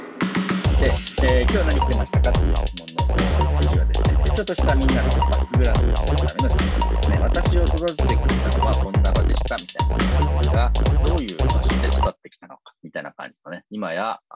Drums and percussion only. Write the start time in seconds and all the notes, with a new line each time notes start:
0.22 snare
0.36 snare
0.50 snare
0.64 kick, closed hi-hat, crash
0.86 closed hi-hat
0.96 closed hi-hat
1.07 closed hi-hat
1.18 closed hi-hat
1.28 kick, open hi-hat, low woodblock
1.50 snare, clap, closed hi-hat
1.71 closed hi-hat
1.82 low woodblock
1.92 closed hi-hat
2.13 kick
2.24 closed hi-hat
2.35 kick, closed hi-hat
2.56 closed hi-hat
2.67 closed hi-hat
2.77 closed hi-hat
2.88 closed hi-hat
2.98 kick, open hi-hat, low woodblock
3.20 snare, clap, closed hi-hat
3.41 closed hi-hat, low woodblock
3.62 closed hi-hat
3.73 kick
3.94 closed hi-hat
4.05 kick, closed hi-hat
4.26 closed hi-hat
4.37 closed hi-hat
4.47 closed hi-hat
4.58 closed hi-hat
4.69 kick, open hi-hat, low woodblock
4.90 snare, clap, closed hi-hat
5.11 closed hi-hat
5.22 low woodblock
5.32 closed hi-hat
5.54 kick
5.64 closed hi-hat
5.75 kick, closed hi-hat
5.96 closed hi-hat
6.07 closed hi-hat
6.18 closed hi-hat
6.28 closed hi-hat
6.39 kick, open hi-hat, low woodblock
6.60 snare, clap, closed hi-hat
6.81 closed hi-hat, low woodblock
7.03 closed hi-hat
7.13 kick
7.35 closed hi-hat
7.45 kick, closed hi-hat
7.67 closed hi-hat
7.77 closed hi-hat
7.88 closed hi-hat
7.99 closed hi-hat
8.09 kick, open hi-hat, low woodblock
8.30 snare, clap, closed hi-hat
8.52 closed hi-hat
8.62 low woodblock
8.73 closed hi-hat
8.94 kick
9.05 closed hi-hat
9.16 kick, closed hi-hat
9.37 closed hi-hat
9.48 closed hi-hat
9.58 closed hi-hat
9.69 closed hi-hat
9.79 kick, open hi-hat, low woodblock
10.01 snare, clap, closed hi-hat
10.22 closed hi-hat, low woodblock
10.43 closed hi-hat
10.54 kick
10.75 closed hi-hat
10.86 kick, closed hi-hat
11.07 closed hi-hat
11.18 closed hi-hat
11.28 closed hi-hat
11.39 closed hi-hat
11.50 kick, open hi-hat, low woodblock
11.71 snare, clap, closed hi-hat
11.92 closed hi-hat
12.03 low woodblock